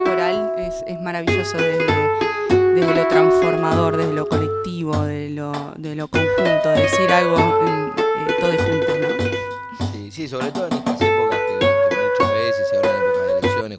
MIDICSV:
0, 0, Header, 1, 5, 480
1, 0, Start_track
1, 0, Tempo, 608519
1, 1003, Time_signature, 4, 2, 24, 8
1, 10740, End_track
2, 0, Start_track
2, 0, Title_t, "Qanun"
2, 0, Program_c, 0, 107
2, 0, Note_on_c, 0, 66, 69
2, 0, Note_on_c, 0, 68, 76
2, 43, Note_on_c, 0, 64, 70
2, 525, Note_off_c, 0, 68, 0
2, 901, Note_off_c, 0, 66, 0
2, 1005, Note_on_c, 0, 68, 93
2, 1141, Note_off_c, 0, 64, 0
2, 1252, Note_on_c, 0, 71, 80
2, 1414, Note_off_c, 0, 68, 0
2, 1417, Note_on_c, 0, 68, 63
2, 1483, Note_on_c, 0, 69, 84
2, 1530, Note_off_c, 0, 68, 0
2, 1743, Note_on_c, 0, 68, 94
2, 1791, Note_off_c, 0, 69, 0
2, 1977, Note_on_c, 0, 66, 88
2, 2114, Note_off_c, 0, 71, 0
2, 2223, Note_on_c, 0, 64, 76
2, 2267, Note_off_c, 0, 66, 0
2, 2270, Note_on_c, 0, 66, 66
2, 2325, Note_off_c, 0, 64, 0
2, 2328, Note_on_c, 0, 64, 72
2, 2459, Note_off_c, 0, 66, 0
2, 2462, Note_on_c, 0, 66, 81
2, 2693, Note_off_c, 0, 68, 0
2, 2696, Note_on_c, 0, 68, 75
2, 3427, Note_off_c, 0, 64, 0
2, 3488, Note_off_c, 0, 66, 0
2, 3652, Note_off_c, 0, 68, 0
2, 4854, Note_on_c, 0, 71, 89
2, 5031, Note_on_c, 0, 76, 74
2, 5091, Note_on_c, 0, 75, 82
2, 5138, Note_off_c, 0, 76, 0
2, 5341, Note_on_c, 0, 73, 84
2, 5389, Note_off_c, 0, 75, 0
2, 5392, Note_on_c, 0, 75, 77
2, 5460, Note_off_c, 0, 73, 0
2, 5463, Note_on_c, 0, 73, 99
2, 5586, Note_off_c, 0, 71, 0
2, 5589, Note_on_c, 0, 71, 82
2, 5821, Note_on_c, 0, 69, 89
2, 6046, Note_on_c, 0, 68, 68
2, 6094, Note_off_c, 0, 69, 0
2, 6142, Note_off_c, 0, 75, 0
2, 6267, Note_off_c, 0, 73, 0
2, 6295, Note_on_c, 0, 69, 76
2, 6342, Note_off_c, 0, 68, 0
2, 6451, Note_off_c, 0, 71, 0
2, 6537, Note_on_c, 0, 71, 72
2, 6607, Note_off_c, 0, 71, 0
2, 6610, Note_on_c, 0, 71, 47
2, 6658, Note_off_c, 0, 71, 0
2, 6661, Note_on_c, 0, 71, 55
2, 6711, Note_off_c, 0, 71, 0
2, 6714, Note_on_c, 0, 71, 49
2, 6767, Note_off_c, 0, 71, 0
2, 6770, Note_on_c, 0, 71, 51
2, 6828, Note_off_c, 0, 71, 0
2, 6831, Note_on_c, 0, 71, 48
2, 6874, Note_off_c, 0, 71, 0
2, 6878, Note_on_c, 0, 71, 54
2, 6951, Note_off_c, 0, 71, 0
2, 6954, Note_on_c, 0, 71, 47
2, 7002, Note_off_c, 0, 71, 0
2, 7005, Note_on_c, 0, 71, 52
2, 7051, Note_off_c, 0, 71, 0
2, 7054, Note_on_c, 0, 71, 39
2, 7112, Note_off_c, 0, 71, 0
2, 7115, Note_on_c, 0, 71, 51
2, 7168, Note_off_c, 0, 71, 0
2, 7171, Note_on_c, 0, 71, 51
2, 7219, Note_off_c, 0, 69, 0
2, 7245, Note_off_c, 0, 71, 0
2, 7248, Note_on_c, 0, 71, 54
2, 7294, Note_off_c, 0, 71, 0
2, 7297, Note_on_c, 0, 71, 51
2, 7351, Note_off_c, 0, 71, 0
2, 7354, Note_on_c, 0, 71, 63
2, 8216, Note_off_c, 0, 71, 0
2, 8685, Note_on_c, 0, 69, 88
2, 8928, Note_on_c, 0, 71, 71
2, 9158, Note_on_c, 0, 73, 96
2, 9391, Note_off_c, 0, 71, 0
2, 9394, Note_on_c, 0, 71, 86
2, 9609, Note_off_c, 0, 69, 0
2, 9620, Note_off_c, 0, 73, 0
2, 9623, Note_on_c, 0, 73, 104
2, 10120, Note_off_c, 0, 71, 0
2, 10124, Note_on_c, 0, 71, 76
2, 10427, Note_off_c, 0, 73, 0
2, 10596, Note_off_c, 0, 71, 0
2, 10599, Note_on_c, 0, 71, 94
2, 10740, Note_off_c, 0, 71, 0
2, 10740, End_track
3, 0, Start_track
3, 0, Title_t, "Ney"
3, 0, Program_c, 1, 77
3, 1001, Note_on_c, 1, 68, 81
3, 1057, Note_on_c, 1, 66, 61
3, 1069, Note_off_c, 1, 68, 0
3, 1104, Note_on_c, 1, 68, 75
3, 1116, Note_off_c, 1, 66, 0
3, 1231, Note_off_c, 1, 68, 0
3, 1236, Note_on_c, 1, 71, 79
3, 1493, Note_on_c, 1, 69, 71
3, 1505, Note_off_c, 1, 71, 0
3, 1540, Note_on_c, 1, 68, 59
3, 1552, Note_off_c, 1, 69, 0
3, 1585, Note_on_c, 1, 69, 77
3, 1597, Note_off_c, 1, 68, 0
3, 1703, Note_off_c, 1, 69, 0
3, 1708, Note_on_c, 1, 68, 83
3, 1939, Note_off_c, 1, 68, 0
3, 1958, Note_on_c, 1, 66, 64
3, 2217, Note_on_c, 1, 64, 69
3, 2229, Note_off_c, 1, 66, 0
3, 2450, Note_on_c, 1, 66, 78
3, 2462, Note_off_c, 1, 64, 0
3, 2693, Note_on_c, 1, 68, 84
3, 2705, Note_off_c, 1, 66, 0
3, 3409, Note_on_c, 1, 69, 64
3, 3420, Note_off_c, 1, 68, 0
3, 3647, Note_off_c, 1, 69, 0
3, 4852, Note_on_c, 1, 71, 84
3, 5097, Note_on_c, 1, 75, 79
3, 5109, Note_off_c, 1, 71, 0
3, 5328, Note_on_c, 1, 73, 76
3, 5340, Note_off_c, 1, 75, 0
3, 5438, Note_off_c, 1, 73, 0
3, 5445, Note_on_c, 1, 73, 80
3, 5587, Note_on_c, 1, 71, 79
3, 5599, Note_off_c, 1, 73, 0
3, 5805, Note_off_c, 1, 71, 0
3, 5810, Note_on_c, 1, 69, 77
3, 6054, Note_on_c, 1, 68, 67
3, 6066, Note_off_c, 1, 69, 0
3, 6282, Note_on_c, 1, 69, 77
3, 6293, Note_off_c, 1, 68, 0
3, 6517, Note_on_c, 1, 71, 79
3, 6529, Note_off_c, 1, 69, 0
3, 7481, Note_off_c, 1, 71, 0
3, 8674, Note_on_c, 1, 69, 75
3, 8920, Note_on_c, 1, 71, 72
3, 8932, Note_off_c, 1, 69, 0
3, 9177, Note_on_c, 1, 73, 82
3, 9189, Note_off_c, 1, 71, 0
3, 9414, Note_on_c, 1, 71, 81
3, 9426, Note_off_c, 1, 73, 0
3, 9640, Note_off_c, 1, 71, 0
3, 9644, Note_on_c, 1, 73, 82
3, 9978, Note_off_c, 1, 73, 0
3, 10012, Note_on_c, 1, 73, 78
3, 10125, Note_on_c, 1, 71, 81
3, 10137, Note_off_c, 1, 73, 0
3, 10476, Note_on_c, 1, 73, 79
3, 10488, Note_off_c, 1, 71, 0
3, 10578, Note_off_c, 1, 73, 0
3, 10582, Note_on_c, 1, 71, 78
3, 10740, Note_off_c, 1, 71, 0
3, 10740, End_track
4, 0, Start_track
4, 0, Title_t, "Darbuka"
4, 1003, Note_on_c, 9, 64, 84
4, 1082, Note_off_c, 9, 64, 0
4, 1247, Note_on_c, 9, 63, 50
4, 1326, Note_off_c, 9, 63, 0
4, 1364, Note_on_c, 9, 62, 25
4, 1443, Note_off_c, 9, 62, 0
4, 1487, Note_on_c, 9, 64, 87
4, 1566, Note_off_c, 9, 64, 0
4, 1732, Note_on_c, 9, 62, 26
4, 1811, Note_off_c, 9, 62, 0
4, 1974, Note_on_c, 9, 64, 81
4, 2053, Note_off_c, 9, 64, 0
4, 2335, Note_on_c, 9, 62, 26
4, 2414, Note_off_c, 9, 62, 0
4, 2456, Note_on_c, 9, 63, 69
4, 2535, Note_off_c, 9, 63, 0
4, 2936, Note_on_c, 9, 64, 91
4, 3015, Note_off_c, 9, 64, 0
4, 3176, Note_on_c, 9, 63, 58
4, 3255, Note_off_c, 9, 63, 0
4, 3300, Note_on_c, 9, 62, 25
4, 3378, Note_off_c, 9, 62, 0
4, 3416, Note_on_c, 9, 64, 84
4, 3495, Note_off_c, 9, 64, 0
4, 3543, Note_on_c, 9, 62, 30
4, 3622, Note_off_c, 9, 62, 0
4, 3664, Note_on_c, 9, 62, 26
4, 3743, Note_off_c, 9, 62, 0
4, 3893, Note_on_c, 9, 64, 95
4, 3972, Note_off_c, 9, 64, 0
4, 4253, Note_on_c, 9, 62, 26
4, 4332, Note_off_c, 9, 62, 0
4, 4366, Note_on_c, 9, 63, 59
4, 4444, Note_off_c, 9, 63, 0
4, 4844, Note_on_c, 9, 64, 89
4, 4923, Note_off_c, 9, 64, 0
4, 5093, Note_on_c, 9, 63, 57
4, 5172, Note_off_c, 9, 63, 0
4, 5213, Note_on_c, 9, 62, 27
4, 5292, Note_off_c, 9, 62, 0
4, 5331, Note_on_c, 9, 64, 88
4, 5409, Note_off_c, 9, 64, 0
4, 5571, Note_on_c, 9, 62, 27
4, 5650, Note_off_c, 9, 62, 0
4, 5809, Note_on_c, 9, 64, 82
4, 5888, Note_off_c, 9, 64, 0
4, 6178, Note_on_c, 9, 62, 23
4, 6257, Note_off_c, 9, 62, 0
4, 6293, Note_on_c, 9, 63, 61
4, 6372, Note_off_c, 9, 63, 0
4, 6774, Note_on_c, 9, 64, 87
4, 6853, Note_off_c, 9, 64, 0
4, 7011, Note_on_c, 9, 63, 62
4, 7090, Note_off_c, 9, 63, 0
4, 7246, Note_on_c, 9, 64, 76
4, 7325, Note_off_c, 9, 64, 0
4, 7726, Note_on_c, 9, 64, 72
4, 7805, Note_off_c, 9, 64, 0
4, 8089, Note_on_c, 9, 62, 24
4, 8167, Note_off_c, 9, 62, 0
4, 8203, Note_on_c, 9, 63, 65
4, 8282, Note_off_c, 9, 63, 0
4, 8440, Note_on_c, 9, 62, 25
4, 8519, Note_off_c, 9, 62, 0
4, 8565, Note_on_c, 9, 62, 26
4, 8644, Note_off_c, 9, 62, 0
4, 8673, Note_on_c, 9, 64, 73
4, 8752, Note_off_c, 9, 64, 0
4, 8923, Note_on_c, 9, 63, 79
4, 9002, Note_off_c, 9, 63, 0
4, 9165, Note_on_c, 9, 64, 76
4, 9243, Note_off_c, 9, 64, 0
4, 9401, Note_on_c, 9, 62, 24
4, 9480, Note_off_c, 9, 62, 0
4, 9638, Note_on_c, 9, 64, 76
4, 9717, Note_off_c, 9, 64, 0
4, 10001, Note_on_c, 9, 62, 24
4, 10080, Note_off_c, 9, 62, 0
4, 10122, Note_on_c, 9, 63, 72
4, 10201, Note_off_c, 9, 63, 0
4, 10597, Note_on_c, 9, 64, 73
4, 10676, Note_off_c, 9, 64, 0
4, 10740, End_track
5, 0, Start_track
5, 0, Title_t, "Riq"
5, 1008, Note_on_c, 9, 54, 51
5, 1087, Note_off_c, 9, 54, 0
5, 1244, Note_on_c, 9, 54, 43
5, 1323, Note_off_c, 9, 54, 0
5, 1368, Note_on_c, 9, 54, 19
5, 1447, Note_off_c, 9, 54, 0
5, 1485, Note_on_c, 9, 54, 57
5, 1564, Note_off_c, 9, 54, 0
5, 1968, Note_on_c, 9, 54, 62
5, 2047, Note_off_c, 9, 54, 0
5, 2452, Note_on_c, 9, 54, 46
5, 2530, Note_off_c, 9, 54, 0
5, 2818, Note_on_c, 9, 54, 22
5, 2896, Note_off_c, 9, 54, 0
5, 2928, Note_on_c, 9, 54, 66
5, 3007, Note_off_c, 9, 54, 0
5, 3169, Note_on_c, 9, 54, 45
5, 3248, Note_off_c, 9, 54, 0
5, 3288, Note_on_c, 9, 54, 19
5, 3367, Note_off_c, 9, 54, 0
5, 3405, Note_on_c, 9, 54, 66
5, 3484, Note_off_c, 9, 54, 0
5, 3885, Note_on_c, 9, 54, 61
5, 3964, Note_off_c, 9, 54, 0
5, 4369, Note_on_c, 9, 54, 52
5, 4448, Note_off_c, 9, 54, 0
5, 4612, Note_on_c, 9, 54, 17
5, 4691, Note_off_c, 9, 54, 0
5, 4733, Note_on_c, 9, 54, 19
5, 4811, Note_off_c, 9, 54, 0
5, 4841, Note_on_c, 9, 54, 52
5, 4920, Note_off_c, 9, 54, 0
5, 5087, Note_on_c, 9, 54, 43
5, 5166, Note_off_c, 9, 54, 0
5, 5211, Note_on_c, 9, 54, 17
5, 5290, Note_off_c, 9, 54, 0
5, 5325, Note_on_c, 9, 54, 66
5, 5404, Note_off_c, 9, 54, 0
5, 5804, Note_on_c, 9, 54, 58
5, 5883, Note_off_c, 9, 54, 0
5, 6289, Note_on_c, 9, 54, 49
5, 6368, Note_off_c, 9, 54, 0
5, 6651, Note_on_c, 9, 54, 18
5, 6730, Note_off_c, 9, 54, 0
5, 6771, Note_on_c, 9, 54, 55
5, 6850, Note_off_c, 9, 54, 0
5, 7013, Note_on_c, 9, 54, 38
5, 7092, Note_off_c, 9, 54, 0
5, 7141, Note_on_c, 9, 54, 18
5, 7220, Note_off_c, 9, 54, 0
5, 7257, Note_on_c, 9, 54, 54
5, 7336, Note_off_c, 9, 54, 0
5, 7377, Note_on_c, 9, 54, 15
5, 7456, Note_off_c, 9, 54, 0
5, 7498, Note_on_c, 9, 54, 16
5, 7577, Note_off_c, 9, 54, 0
5, 7737, Note_on_c, 9, 54, 57
5, 7815, Note_off_c, 9, 54, 0
5, 8096, Note_on_c, 9, 54, 15
5, 8175, Note_off_c, 9, 54, 0
5, 8212, Note_on_c, 9, 54, 57
5, 8291, Note_off_c, 9, 54, 0
5, 8320, Note_on_c, 9, 54, 58
5, 8399, Note_off_c, 9, 54, 0
5, 8449, Note_on_c, 9, 54, 82
5, 8528, Note_off_c, 9, 54, 0
5, 8569, Note_on_c, 9, 54, 91
5, 8648, Note_off_c, 9, 54, 0
5, 8688, Note_on_c, 9, 54, 54
5, 8766, Note_off_c, 9, 54, 0
5, 9049, Note_on_c, 9, 54, 17
5, 9128, Note_off_c, 9, 54, 0
5, 9163, Note_on_c, 9, 54, 57
5, 9242, Note_off_c, 9, 54, 0
5, 9643, Note_on_c, 9, 54, 57
5, 9722, Note_off_c, 9, 54, 0
5, 10123, Note_on_c, 9, 54, 57
5, 10201, Note_off_c, 9, 54, 0
5, 10365, Note_on_c, 9, 54, 20
5, 10444, Note_off_c, 9, 54, 0
5, 10478, Note_on_c, 9, 54, 17
5, 10557, Note_off_c, 9, 54, 0
5, 10588, Note_on_c, 9, 54, 58
5, 10667, Note_off_c, 9, 54, 0
5, 10740, End_track
0, 0, End_of_file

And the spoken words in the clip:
coral es, es maravilloso desde, desde lo transformador, desde lo colectivo, de lo, de lo conjunto, decir algo en, eh, todos juntos, ¿no? Sí, sí, sobre todo en estas épocas que, que muchas veces, y ahora en épocas de elecciones,